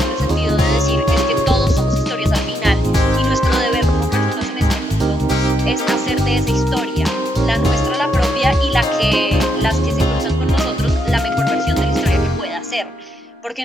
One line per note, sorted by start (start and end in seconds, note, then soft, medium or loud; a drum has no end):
0.00 0.29 C4 loud
0.00 0.30 D#4 medium
0.00 0.30 F4 medium
0.00 0.31 G#4 loud
0.00 0.32 C5 medium
0.00 snare loud
0.00 clap loud
0.00 closed hi-hat medium
0.00 tambourine medium
0.00 shaker medium
0.19 0.28 C#2 medium
0.19 closed hi-hat medium
0.19 shaker medium
0.29 0.45 D#2 loud
0.29 0.53 C4 medium
0.29 0.53 D#4 medium
0.29 0.54 F4 medium
0.29 0.54 G#4 medium
0.29 0.59 D#5 loud
0.29 open hi-hat medium
0.29 tambourine medium
0.29 shaker medium
0.49 0.57 D2 loud
0.49 closed hi-hat medium
0.49 shaker soft
0.58 0.98 C#2 loud
0.58 1.05 C3 medium
0.58 0.79 C4 loud
0.58 0.79 C#4 medium
0.58 0.79 D#4 medium
0.58 1.05 D#4 medium
0.58 0.79 F4 loud
0.58 1.06 F4 medium
0.58 1.06 G#4 medium
0.58 1.79 C#5 loud
0.58 kick loud
0.58 closed hi-hat medium
0.58 tambourine medium
0.58 shaker medium
0.79 closed hi-hat soft
0.79 shaker soft
0.88 closed hi-hat medium
0.88 shaker medium
1.08 1.18 C4 medium
1.08 1.18 C#4 medium
1.08 1.18 D#4 medium
1.08 1.19 F4 medium
1.08 kick loud
1.08 closed hi-hat medium
1.08 shaker medium
1.17 2.03 C3 medium
1.17 2.03 D#4 medium
1.17 2.03 F4 medium
1.17 2.04 G#4 medium
1.17 snare loud
1.17 clap medium
1.17 closed hi-hat medium
1.17 tambourine loud
1.17 shaker medium
1.37 muted fingered electric bass stroke medium
1.37 closed hi-hat medium
1.37 shaker soft
1.47 1.70 G#1 medium
1.47 kick medium
1.47 open hi-hat medium
1.47 tambourine medium
1.47 shaker medium
1.67 kick loud
1.67 closed hi-hat medium
1.67 shaker medium
1.76 2.00 C2 medium
1.76 2.65 D#5 medium
1.76 closed hi-hat medium
1.76 tambourine medium
1.76 shaker medium
1.96 closed hi-hat medium
1.96 shaker soft
2.06 snare medium
2.06 closed hi-hat medium
2.06 tambourine medium
2.26 2.33 C#2 medium
2.26 kick loud
2.26 closed hi-hat medium
2.26 shaker medium
2.35 snare loud
2.35 clap loud
2.35 closed hi-hat medium
2.35 tambourine medium
2.35 shaker medium
2.55 closed hi-hat soft
2.55 shaker medium
2.65 2.80 A#1 loud
2.65 2.89 C4 medium
2.65 2.89 D#4 medium
2.65 2.89 F4 medium
2.65 2.89 G#4 loud
2.65 kick loud
2.65 open hi-hat medium
2.65 tambourine medium
2.65 shaker medium
2.85 2.92 A1 loud
2.85 closed hi-hat soft
2.85 shaker soft
2.94 3.33 G#1 loud
2.94 3.14 G#3 loud
2.94 3.14 C4 medium
2.94 3.40 C4 medium
2.94 3.14 D#4 medium
2.94 3.41 D#4 medium
2.94 3.14 G4 loud
2.94 3.41 G4 medium
2.94 3.41 A#4 medium
2.94 3.85 C5 loud
2.94 kick loud
2.94 closed hi-hat medium
2.94 tambourine medium
2.94 shaker medium
3.14 closed hi-hat soft
3.14 shaker soft
3.24 closed hi-hat medium
3.24 shaker soft
3.43 3.54 G#3 medium
3.43 3.54 C4 medium
3.43 3.54 D#4 medium
3.43 3.54 G4 medium
3.43 kick loud
3.43 closed hi-hat medium
3.43 shaker soft
3.53 4.38 C4 medium
3.53 4.39 D#4 medium
3.53 4.39 A#4 medium
3.53 4.39 G5 medium
3.53 snare loud
3.53 clap loud
3.53 closed hi-hat medium
3.53 tambourine loud
3.53 shaker medium
3.73 muted fingered electric bass stroke soft
3.73 closed hi-hat medium
3.73 shaker medium
3.82 4.06 D#2 medium
3.82 4.42 G#4 loud
3.82 kick medium
3.82 open hi-hat medium
3.82 tambourine medium
3.82 shaker soft
4.02 closed hi-hat medium
4.02 shaker medium
4.12 4.28 G#2 loud
4.12 4.32 G#3 medium
4.12 4.32 C4 medium
4.12 4.32 D#4 medium
4.12 4.32 G4 medium
4.12 closed hi-hat medium
4.12 tambourine medium
4.12 shaker medium
4.32 closed hi-hat medium
4.32 shaker soft
4.41 muted fingered electric bass stroke medium
4.41 snare medium
4.41 closed hi-hat medium
4.41 tambourine medium
4.61 4.69 G#2 loud
4.61 4.71 G#3 medium
4.61 4.71 C4 medium
4.61 4.71 D#4 medium
4.61 4.72 G4 medium
4.61 kick medium
4.61 closed hi-hat soft
4.61 shaker medium
4.71 snare loud
4.71 clap loud
4.71 closed hi-hat medium
4.71 tambourine medium
4.71 shaker medium
4.90 4.98 G#1 loud
4.90 closed hi-hat soft
4.90 shaker medium
5.00 5.16 D2 medium
5.00 5.24 C4 medium
5.00 5.24 D#4 medium
5.00 5.24 G4 medium
5.00 5.24 A#4 loud
5.00 open hi-hat medium
5.00 tambourine medium
5.00 shaker medium
5.20 5.28 C#2 loud
5.20 closed hi-hat medium
5.20 shaker soft
5.29 5.69 C2 loud
5.29 5.49 A#3 loud
5.29 5.49 C4 loud
5.29 5.76 C4 medium
5.29 5.49 D#4 medium
5.29 5.76 D#4 medium
5.29 5.50 G4 loud
5.29 5.76 G4 medium
5.29 5.76 A#4 loud
5.29 closed hi-hat medium
5.29 tambourine medium
5.29 shaker medium
5.49 closed hi-hat soft
5.49 shaker medium
5.59 closed hi-hat medium
5.59 shaker soft
5.78 5.89 A#3 medium
5.78 5.89 C4 medium
5.78 5.89 D#4 medium
5.78 5.89 G4 medium
5.78 closed hi-hat medium
5.78 shaker medium
5.88 6.74 C4 medium
5.88 6.74 D#4 medium
5.88 6.74 G4 medium
5.88 6.74 A#4 medium
5.88 snare loud
5.88 clap loud
5.88 closed hi-hat medium
5.88 tambourine loud
5.88 shaker medium
6.08 muted fingered electric bass stroke medium
6.08 closed hi-hat medium
6.08 shaker soft
6.17 6.41 G1 medium
6.17 6.32 G4 medium
6.17 open hi-hat medium
6.17 tambourine medium
6.17 shaker medium
6.37 closed hi-hat medium
6.37 shaker medium
6.47 6.71 C2 medium
6.47 7.03 A#4 loud
6.47 closed hi-hat medium
6.47 tambourine medium
6.47 shaker medium
6.67 closed hi-hat medium
6.67 shaker soft
6.76 snare medium
6.76 closed hi-hat medium
6.76 tambourine medium
6.76 shaker soft
6.96 7.04 D#2 medium
6.96 closed hi-hat medium
6.96 shaker medium
7.06 7.38 C5 medium
7.06 snare loud
7.06 clap loud
7.06 closed hi-hat medium
7.06 tambourine medium
7.06 shaker medium
7.26 closed hi-hat soft
7.26 shaker medium
7.35 7.51 A#1 medium
7.35 7.59 C4 medium
7.35 7.59 D#4 medium
7.35 7.60 G4 medium
7.35 7.60 A#4 medium
7.35 8.85 C#5 loud
7.35 open hi-hat medium
7.35 tambourine medium
7.35 shaker medium
7.55 7.63 D2 loud
7.55 closed hi-hat medium
7.55 shaker soft
7.64 7.80 C#2 loud
7.64 8.50 C3 medium
7.64 7.85 C4 loud
7.64 7.85 C#4 medium
7.64 7.85 D#4 medium
7.64 8.51 D#4 medium
7.64 7.74 E4 soft
7.64 7.85 F4 loud
7.64 8.51 G#4 medium
7.64 kick loud
7.64 closed hi-hat medium
7.64 tambourine medium
7.64 shaker medium
7.84 closed hi-hat soft
7.84 shaker medium
7.94 closed hi-hat medium
7.94 tambourine medium
8.14 8.21 C2 medium
8.14 8.24 C4 medium
8.14 8.24 C#4 medium
8.14 8.24 D#4 medium
8.14 8.25 F4 medium
8.14 kick loud
8.14 closed hi-hat medium
8.14 shaker medium
8.23 muted fingered electric bass stroke soft
8.23 snare loud
8.23 clap medium
8.23 closed hi-hat medium
8.23 tambourine loud
8.23 shaker medium
8.43 8.51 C#2 medium
8.43 closed hi-hat medium
8.43 shaker soft
8.53 kick medium
8.53 open hi-hat medium
8.53 tambourine medium
8.72 8.81 A#1 medium
8.72 closed hi-hat medium
8.72 shaker soft
8.82 9.02 C4 medium
8.82 9.02 C#4 medium
8.82 9.02 D#4 medium
8.82 9.03 F4 medium
8.82 9.13 D#5 loud
8.82 closed hi-hat medium
8.82 tambourine medium
8.82 shaker medium
9.02 9.10 C2 medium
9.02 closed hi-hat medium
9.02 shaker soft
9.12 9.36 C4 medium
9.12 9.36 D#4 medium
9.12 9.36 F4 medium
9.12 9.36 G#4 medium
9.12 9.26 C5 medium
9.12 snare medium
9.12 closed hi-hat medium
9.12 shaker soft
9.31 9.39 C#2 loud
9.31 9.42 C4 medium
9.31 9.42 C#4 medium
9.31 9.42 D#4 medium
9.31 9.42 F4 medium
9.31 kick loud
9.31 closed hi-hat soft
9.31 shaker medium
9.41 9.88 C4 medium
9.41 9.88 D#4 medium
9.41 9.88 F4 medium
9.41 9.88 G#4 medium
9.41 9.56 C5 loud
9.41 snare loud
9.41 clap loud
9.41 closed hi-hat medium
9.41 tambourine medium
9.41 shaker medium
9.61 9.69 C2 medium
9.61 closed hi-hat soft
9.61 shaker medium
9.70 9.86 D#2 medium
9.70 10.26 C#5 medium
9.70 open hi-hat medium
9.70 tambourine medium
9.70 shaker medium
9.90 9.98 D2 medium
9.90 closed hi-hat medium
9.90 shaker soft
10.00 10.16 C#2 loud
10.00 10.20 C4 loud
10.00 10.86 C4 medium
10.00 10.20 C#4 medium
10.00 10.20 D#4 medium
10.00 10.86 D#4 medium
10.00 10.20 F4 loud
10.00 10.86 F4 medium
10.00 10.86 G#4 medium
10.00 kick loud
10.00 closed hi-hat medium
10.00 shaker medium
10.20 closed hi-hat soft
10.20 shaker soft
10.29 10.45 D#2 medium
10.29 closed hi-hat medium
10.49 10.59 C4 medium
10.49 10.60 C#4 medium
10.49 10.60 D#4 medium
10.49 10.60 F4 medium
10.49 kick loud
10.49 closed hi-hat medium
10.49 shaker medium
10.58 10.73 D#5 loud
10.58 snare loud
10.58 clap medium
10.58 closed hi-hat medium
10.58 shaker medium
10.78 10.86 C#2 medium
10.78 closed hi-hat medium
10.78 shaker soft
10.88 12.02 F5 loud
10.88 kick medium
10.88 open hi-hat medium
11.08 11.16 C#2 medium
11.08 kick medium
11.08 closed hi-hat medium
11.08 shaker soft
11.17 snare medium
11.17 closed hi-hat medium
11.17 shaker medium
11.37 11.45 C#3 loud
11.37 closed hi-hat medium
11.37 shaker soft
11.47 11.71 C4 medium
11.47 11.71 D#4 medium
11.47 11.71 F4 medium
11.47 11.72 A#4 medium
11.47 snare medium
11.47 closed hi-hat medium
11.47 shaker soft
11.67 11.75 D#2 loud
11.67 closed hi-hat soft
11.67 shaker medium
11.76 11.92 C#2 medium
11.76 12.06 C4 medium
11.76 12.05 D#4 medium
11.76 12.06 F4 medium
11.76 12.05 G#4 medium
11.76 snare medium
11.76 closed hi-hat medium
11.76 shaker medium
11.96 snare medium
11.96 closed hi-hat soft
11.96 shaker medium
12.05 12.33 F1 loud
12.05 12.29 G#3 medium
12.05 12.29 A#3 medium
12.05 12.34 A#3 medium
12.05 12.30 D#4 medium
12.05 12.34 D#4 medium
12.05 12.30 G4 medium
12.05 12.34 G4 medium
12.05 12.34 G#4 medium
12.05 12.34 F5 medium
12.05 kick loud
12.05 crash medium
12.05 shaker medium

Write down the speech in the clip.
en el sentido de decir, es que todos somos historias al final y nuestro deber como personas en este mundo es hacer de esa historia, la nuestra, la propia y la que las que se cruzan con nosotros, la mejor versión de la historia que pueda ser. Porque